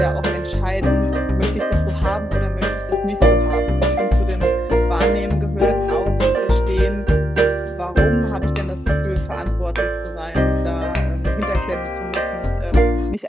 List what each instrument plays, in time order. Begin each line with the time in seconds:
Already playing: fm bass D2, felt piano C4 F4 A4 D5, ukulele F4 A4 C5 D5, upright piano C5
0.23 ukulele F4 A4 C5 D5, snare, shaker
0.53 fm bass G1, shaker
0.81 fm bass C2, felt piano C4 D4 G4 D5, ukulele G4 D#5, shaker
0.85 felt piano D#4, ukulele C5 D5
1.13 ukulele G4 C5 D5 D#5, shaker
1.29 fm bass C2
1.42 snare, shaker
1.59 ukulele G4 C5 D5 D#5
1.72 fm bass D#2, kick, shaker
1.89 snare
2.01 ukulele G4 C5 D#5, kick, shaker
2.06 ukulele D5
2.31 fm bass G1, ukulele G4 C5 D5 D#5, shaker
2.61 ukulele G4 C5 D5 D#5, snare, shaker
2.91 upright piano G4, shaker
3.08 shaker
3.20 fm bass A#1, felt piano A#3 D4 F4 D5, ukulele F4 A#4 D5 F5, upright piano D5, kick, shaker
3.50 ukulele F4 A#4 D5 F5, shaker
3.68 fm bass C2
3.81 upright piano D5, snare, shaker
3.97 ukulele F4 A#4 D5 F5
4.11 fm bass A#1, kick, shaker
4.29 snare, shaker
4.40 ukulele F4 A#4 D5 F5, upright piano C5, kick, shaker
4.69 fm bass A#1, felt piano A#3 D4 F4 D5, ukulele F4 A#4 D5 F5, upright piano A#4, shaker
5.00 ukulele F4 A#4 D5 F5, snare, shaker
5.30 fm bass D2, shaker
5.58 fm bass G1, felt piano A3 F4 G4, ukulele F4 G4 A#4, upright piano G4, shaker
5.62 felt piano A#3 D5, ukulele D5
5.88 ukulele F4 G4 A#4 D5, shaker
6.06 fm bass G1
6.19 upright piano C5, snare, shaker
6.35 ukulele F4 G4 A#4 D5
6.49 fm bass A#1, upright piano A#4, kick, shaker
6.66 snare
6.77 ukulele F4 G4 A#4 D5, kick, shaker
7.07 fm bass D2, ukulele F4 G4 A#4 D5, kick, shaker
7.36 ukulele F4 G4 A#4 D5, snare, shaker
7.66 shaker
7.95 fm bass D2, felt piano C4 F4 A4 D5, ukulele F4 A4 C5 D5, kick, shaker
8.27 shaker
8.42 fm bass D2, ukulele F4 A4 D5, shaker
8.56 finger snap, shaker
8.86 fm bass D2, ukulele F4 A4 C5 D5, kick, shaker
9.03 shaker
9.16 kick, shaker
9.32 ukulele F4 A4 D5
9.46 fm bass A1, shaker
9.76 ukulele F4 A4 C5 D5, finger snap, shaker
10.05 shaker
10.22 shaker
10.34 fm bass C2, felt piano C4 D#4 G4, ukulele G4 C5 D5 D#5, shaker
10.39 felt piano D5
10.65 shaker
10.81 ukulele G4 C5 D#5
10.95 fm bass C2, finger snap, shaker
11.24 ukulele G4 C5 D5 D#5, kick, shaker
11.42 pedal steel guitar F4 D5, finger snap
11.55 pedal steel guitar D#4 C5, kick, shaker
11.71 pedal steel guitar A#3 G4, ukulele G4 C5 D#5
11.85 shaker
12.14 ukulele G4 C5 D5 D#5, finger snap, shaker
12.43 fm bass F1, shaker
12.72 fm bass A#1, felt piano A#3 D4 F4 D5, ukulele F4 D5, kick, shaker
12.76 ukulele A#4 F5
13.04 shaker